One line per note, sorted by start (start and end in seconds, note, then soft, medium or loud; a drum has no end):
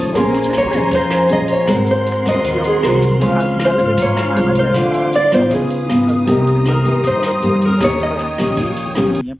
0.00 0.11 C#2 medium
0.00 0.12 D#3 soft
0.00 0.14 F3 medium
0.00 0.12 A3 soft
0.00 0.11 C#4 soft
0.00 0.13 C#4 medium
0.00 0.13 D#4 medium
0.00 0.13 A4 medium
0.00 0.17 A4 medium
0.00 0.15 C#5 medium
0.00 0.15 A5 medium
0.00 0.12 D#6 medium
0.13 0.69 A#1 medium
0.13 0.90 A#3 medium
0.13 1.08 C#4 medium
0.13 0.53 C#4 medium
0.13 0.53 G#4 medium
0.13 1.09 A#4 medium
0.13 0.54 C5 medium
0.13 1.68 G#5 medium
0.13 1.67 A#5 medium
0.13 1.67 C6 medium
0.13 kick medium
0.13 closed hi-hat medium
0.17 1.11 G#5 medium
0.17 1.10 C6 soft
0.34 closed hi-hat soft
0.53 cross-stick soft
0.53 closed hi-hat soft
0.58 0.94 C#5 medium
0.72 0.90 F2 medium
0.72 1.28 C#4 medium
0.72 1.28 G#4 medium
0.72 1.28 C5 medium
0.72 kick soft
0.72 closed hi-hat soft
0.91 1.27 F2 medium
0.91 1.67 F3 medium
0.91 1.32 C5 medium
0.91 kick medium
0.91 closed hi-hat medium
1.10 1.68 C#4 soft
1.10 1.68 A#4 soft
1.10 1.69 C5 soft
1.10 1.69 G#5 soft
1.10 cross-stick medium
1.10 closed hi-hat soft
1.29 1.66 A#1 medium
1.29 1.55 C#4 soft
1.29 1.55 G#4 soft
1.29 1.55 C5 medium
1.29 1.52 D#5 loud
1.29 closed hi-hat soft
1.48 kick soft
1.48 closed hi-hat soft
1.52 1.71 C#5 medium
1.66 2.22 G#1 medium
1.66 2.43 G#3 medium
1.66 3.17 C4 medium
1.66 2.23 C4 medium
1.66 2.23 F#4 medium
1.66 3.18 G#4 soft
1.66 3.20 A#4 medium
1.66 2.23 A#4 medium
1.66 3.20 F#5 medium
1.66 3.20 C6 medium
1.66 kick medium
1.66 cross-stick medium
1.66 closed hi-hat soft
1.70 3.19 A#4 soft
1.70 1.89 C5 medium
1.70 3.20 F#5 medium
1.87 closed hi-hat soft
1.91 2.28 C5 medium
2.06 closed hi-hat soft
2.25 2.43 D#2 medium
2.25 2.80 C4 medium
2.25 2.80 F#4 medium
2.25 2.80 A#4 medium
2.25 2.67 D#5 loud
2.25 kick soft
2.25 cross-stick soft
2.25 closed hi-hat soft
2.44 2.80 D#2 medium
2.44 3.20 D#3 medium
2.44 kick medium
2.44 closed hi-hat medium
2.64 3.01 G#4 medium
2.64 closed hi-hat soft
2.83 3.19 C2 medium
2.83 3.19 C4 soft
2.83 3.19 F#4 medium
2.83 3.19 A#4 medium
2.83 cross-stick medium
2.83 closed hi-hat soft
3.02 kick soft
3.02 closed hi-hat soft
3.20 3.75 C#2 loud
3.20 3.96 C#3 medium
3.20 3.76 G#3 medium
3.20 3.76 C4 medium
3.20 3.76 F4 medium
3.20 4.71 G#4 medium
3.20 6.25 F5 medium
3.20 4.73 F5 medium
3.20 5.49 C6 medium
3.20 4.72 C6 medium
3.20 4.73 F6 medium
3.20 kick medium
3.20 closed hi-hat medium
3.40 closed hi-hat soft
3.60 cross-stick medium
3.60 closed hi-hat soft
3.65 4.02 C5 medium
3.78 3.97 G#1 medium
3.78 4.33 G#3 medium
3.78 4.34 F4 medium
3.78 kick soft
3.78 closed hi-hat soft
3.98 4.34 G#1 medium
3.98 4.73 G#2 medium
3.98 kick medium
3.98 closed hi-hat medium
4.02 4.59 C#5 medium
4.17 cross-stick medium
4.17 closed hi-hat soft
4.36 4.72 C2 medium
4.36 4.61 G#3 medium
4.36 4.61 C4 medium
4.36 4.61 F4 medium
4.36 closed hi-hat soft
4.55 5.15 C5 medium
4.55 kick soft
4.55 closed hi-hat soft
4.71 5.28 D2 loud
4.71 5.49 D3 soft
4.71 5.13 A3 medium
4.71 5.48 D4 soft
4.71 5.49 A4 soft
4.71 5.50 C5 soft
4.71 5.50 D6 medium
4.71 kick medium
4.71 cross-stick medium
4.71 closed hi-hat soft
4.75 5.13 C4 medium
4.75 5.13 F4 medium
4.75 5.51 F5 medium
4.94 closed hi-hat soft
5.13 5.34 D5 loud
5.13 closed hi-hat soft
5.32 5.50 A1 medium
5.32 5.87 B3 medium
5.32 5.87 D#4 medium
5.32 5.87 F4 medium
5.32 5.53 C5 medium
5.32 kick soft
5.32 cross-stick medium
5.32 closed hi-hat soft
5.48 5.87 C#2 loud
5.48 6.26 C#3 medium
5.48 6.25 C#4 soft
5.48 6.26 F4 soft
5.48 6.27 B4 soft
5.48 6.28 B4 medium
5.48 9.21 D#6 medium
5.48 kick medium
5.48 closed hi-hat medium
5.53 6.06 G#4 medium
5.53 6.28 D#5 soft
5.70 closed hi-hat soft
5.89 6.25 G#1 medium
5.89 6.25 B3 medium
5.89 6.25 D#4 soft
5.89 6.25 F4 medium
5.89 cross-stick medium
5.89 closed hi-hat soft
6.08 kick soft
6.08 closed hi-hat soft
6.25 6.81 C2 loud
6.25 7.03 C3 medium
6.25 6.66 A#3 medium
6.25 7.76 C4 medium
6.25 6.66 D#4 medium
6.25 7.77 G4 medium
6.25 7.79 C5 medium
6.25 7.79 A#5 medium
6.25 kick medium
6.25 closed hi-hat medium
6.29 6.66 G4 medium
6.29 7.78 A#4 medium
6.29 7.80 D#5 medium
6.47 closed hi-hat soft
6.66 7.07 A#4 medium
6.66 cross-stick medium
6.66 closed hi-hat soft
6.85 7.03 G2 medium
6.85 7.40 A#3 medium
6.85 7.40 D#4 medium
6.85 7.40 G4 medium
6.85 kick soft
6.85 closed hi-hat soft
7.04 7.40 G2 medium
7.04 7.79 G2 medium
7.04 7.65 C5 medium
7.04 kick medium
7.04 closed hi-hat medium
7.23 cross-stick medium
7.23 closed hi-hat medium
7.42 7.79 G2 medium
7.42 7.67 A#3 soft
7.42 7.68 D#4 medium
7.42 7.68 G4 medium
7.42 closed hi-hat soft
7.61 7.82 A#4 medium
7.61 kick soft
7.61 closed hi-hat soft
7.78 8.34 D#2 loud
7.78 8.56 D#3 medium
7.78 8.19 A#3 medium
7.78 9.21 C#4 medium
7.78 9.21 G4 medium
7.78 9.21 A#4 soft
7.78 9.21 C#5 medium
7.78 9.21 G5 medium
7.78 kick medium
7.78 cross-stick medium
7.78 closed hi-hat medium
7.82 8.19 C#4 medium
7.82 8.20 G4 medium
7.82 8.02 C#5 medium
7.82 9.21 D#5 medium
8.00 8.55 D#5 medium
8.00 closed hi-hat soft
8.19 closed hi-hat soft
8.38 8.56 A#1 medium
8.38 8.93 A#3 medium
8.38 8.93 C#4 medium
8.38 8.93 G4 medium
8.38 kick soft
8.38 cross-stick medium
8.38 closed hi-hat soft
8.57 8.93 A#1 medium
8.57 9.21 A#2 medium
8.57 kick medium
8.57 closed hi-hat medium
8.76 closed hi-hat soft
8.95 9.21 A#1 medium
8.95 9.21 A#3 soft
8.95 9.21 C#4 medium
8.95 9.21 G4 medium
8.95 cross-stick medium
8.95 closed hi-hat soft
9.14 kick soft
9.14 closed hi-hat soft